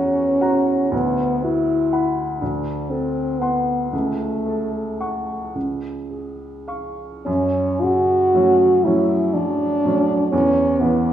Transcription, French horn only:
Already playing: C#4
0.93 B3
1.43 E4
2.40 D4
2.90 C4
3.39 B3
3.92 A3
7.25 C#4
7.82 F#4
8.84 E4
9.34 D4
10.32 C#4
10.80 B3

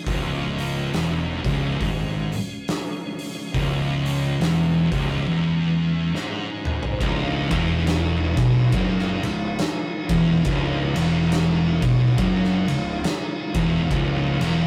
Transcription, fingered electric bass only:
0.07 C#1
0.93 E1
1.44 C#1
1.81 G#1
3.55 C#1
4.40 E1
4.92 C#1
7.01 C#1
7.51 E1
8.37 B1
8.73 F#1
9.23 C#1
10.10 E1
10.45 C#1
10.96 E1
11.82 B1
12.18 F#1
12.68 C#1
13.55 E1
13.91 C#1
14.40 E1

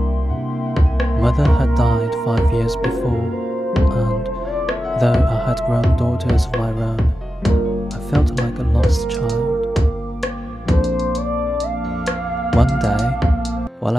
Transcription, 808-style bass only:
Already playing: C2
0.30 C3
0.77 C2
1.45 C2
2.38 F#1
3.07 F#2
3.76 F1
5.14 F1
5.84 F2
6.30 F1
6.99 F1
7.45 G1
8.15 G1
8.61 D2
8.84 G1
9.76 G1
10.45 A1
10.69 A#1
12.53 A#1
13.22 A#1

